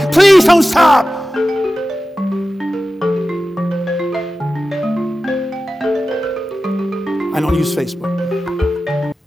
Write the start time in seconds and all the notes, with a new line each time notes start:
Already playing: D3 D5
0.09 D4
0.38 A3
0.51 F4
0.78 C4 C5
0.93 D5
1.07 C5
1.34 C4 A4
1.49 G5
1.56 A4
1.64 G4
1.76 C5
1.90 D5
2.17 G3
2.32 G4
2.60 D4
2.73 A#4
3.02 F3 A4
3.16 G4
3.29 F4
3.57 F3
3.71 C5
3.87 C5
3.99 F4
4.12 A4 E5
4.40 D3
4.55 D4
4.71 D5
4.83 A3
4.97 F4
5.24 C4 C5
5.52 G5
5.68 F5
5.81 C4 A4 E5
5.95 D5
6.08 A#4 C5
6.23 A#4 C5
6.36 A4
6.51 G4
6.64 G3 A4
6.79 G4
6.92 A4
7.07 D4 G4
7.20 F4
7.35 E4
7.48 F3 F4, calabash thump
7.62 G4
8.04 F3, calabash click
8.18 C5
8.31 G4
8.46 F4, calabash click
8.59 A4, calabash thump
8.76 calabash click
8.87 D3 D5, calabash click
9.03 D4, calabash click